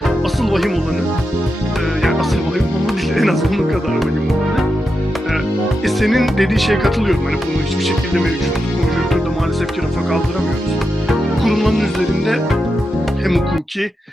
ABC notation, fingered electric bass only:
X:1
M:4/4
L:1/16
Q:1/4=106
K:Ebdor
V:1 name="Fingered electric bass" clef=bass
F,,,2 F,,,2 z F,,, F,,2 z F,, z B,,, A,,,2 E,,2- | E,,2 E,,2 z E,, E,2 z E, z B,, E,,2 =G,,,2 | A,,,2 A,,,2 z A,,, A,,2 z A,, z E,, C,,2 F,,,2 | G,,,2 G,,,2 z G,,, G,,2 z G,, z D,, B,,,2 =E,,,2 |
F,,,2 F,,,2 z F,,, F,,2 z F,, z B,,, A,,,2 E,,2- | E,,2 E,,2 z E,, E,2 B,,, B,, z E,, D,,2 =G,,,2 |]